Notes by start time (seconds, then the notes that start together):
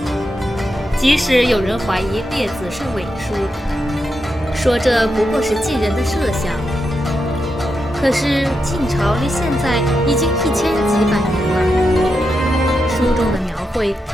Already playing: A#2 F3 A#3 D4 F4 A#4 D5 F5
0.04 A#1 G3 G4 C5 G5
0.47 A#3 D4 A#4 D5 F5
0.87 A#1 F3 D4 F4 D5 F5
1.29 A#3 D4 C5 D5 F5
1.51 G2
1.55 D4
1.60 G4
1.64 G1 G3 A#3 D4 A#4
1.68 A#2 A#3 D4 A#4 D5 G5
2.08 A#3 D4 D5 G5
2.47 G1 D5
2.87 A#3 D4 D5 G5
3.25 G1 C5
3.64 D3 A#3 D4 A#4 D5 G5
3.86 D#3
3.90 D4
3.94 G4
3.99 D#3 D#4 A#4
4.03 D#2 G3 D4 D#5 G5
4.45 A#3 D#4 D5 G5
4.86 D#2 A3 A4 D#5 A5
5.29 A#3 D#4 D5 G5
5.66 D#2 G3 D4 G4 D5 G5
6.07 A#3 D#4 C5 D5 G5
6.29 D3
6.33 D4
6.38 F4
6.42 D2 A#2 F3 A#3 D4 A#4
6.46 A#3 F4 A#4 D5 A#5
6.86 A#3 F4 D5 A#5
7.26 D2
7.66 A#3 F4 D5 A#5
8.04 D2 C5
8.44 A#3 F4 A#4 D5 A#5
8.64 C#3
8.69 A#3
8.73 F4
8.78 C#2 F3 F4 A#4 F5
8.82 F3 A#3 F4 C#5
9.22 A#3 F4 F5 A#5
9.63 C#2 A#3 A#4 D#5 A#5
10.04 A#3 F4 C#5 F5 A#5
10.45 C#2 G#3 G#4 G#5
10.84 A#3 F4 F5 A#5
11.08 D#3
11.12 C#4
11.17 D#4
11.21 D#2 F#3 F#4 A#4 F#5
11.25 D#3 A#3 D#4 F#4 A#4 C#5 A#5
11.68 A#3 D#4 C#5 A#5
12.10 D#2 C4 G#4 C5 C6
12.51 A#3 D#4 F#4 C#5 A#5
12.91 D#2 A#3 A#4 A#5
13.31 C#3 A#3 C#4 D#4 C#5 A#5